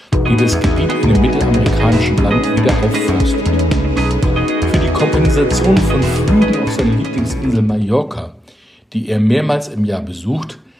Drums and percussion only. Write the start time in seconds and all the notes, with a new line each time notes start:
0.13 kick, closed hi-hat
0.39 closed hi-hat
0.52 closed hi-hat
0.64 kick, snare, closed hi-hat
0.78 closed hi-hat
0.90 closed hi-hat
1.03 closed hi-hat
1.15 kick, closed hi-hat
1.41 closed hi-hat
1.54 closed hi-hat
1.66 kick, snare, closed hi-hat
1.92 open hi-hat
2.06 closed hi-hat
2.18 kick, closed hi-hat
2.44 closed hi-hat
2.57 closed hi-hat
2.69 kick, snare, closed hi-hat
2.83 closed hi-hat
2.95 closed hi-hat
3.08 closed hi-hat
3.20 kick, closed hi-hat
3.46 closed hi-hat
3.59 closed hi-hat
3.71 kick, snare, closed hi-hat
3.97 open hi-hat
4.11 closed hi-hat
4.23 kick, closed hi-hat
4.48 closed hi-hat
4.62 closed hi-hat
4.74 kick, snare, closed hi-hat
4.87 closed hi-hat
5.00 closed hi-hat
5.13 closed hi-hat
5.25 kick, closed hi-hat
5.51 closed hi-hat
5.64 closed hi-hat
5.77 kick, snare, closed hi-hat
6.02 open hi-hat
6.16 closed hi-hat
6.28 kick, closed hi-hat
6.42 closed hi-hat
6.53 closed hi-hat
6.67 closed hi-hat
6.79 kick, snare, closed hi-hat
6.92 closed hi-hat
7.05 closed hi-hat
7.18 closed hi-hat
7.30 kick, closed hi-hat
7.44 closed hi-hat
7.55 closed hi-hat
7.69 closed hi-hat
7.82 kick, snare, closed hi-hat
7.96 closed hi-hat
8.07 open hi-hat
8.21 closed hi-hat